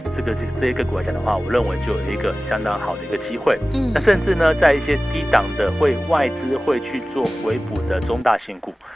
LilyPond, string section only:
\new Staff \with { instrumentName = "String section" } { \time 4/4 \key bes \mixolydian \tempo 4 = 59 << { <c ees ees'>1 | d'1 | } \\ { <f aes>1 | bes2 c'2 | } >> }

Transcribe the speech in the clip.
这个、这这些个股来讲的话，我认为就有一个相当好的一个机会。嗯，那甚至呢，在一些低档的会外资会去做回补的中大型股。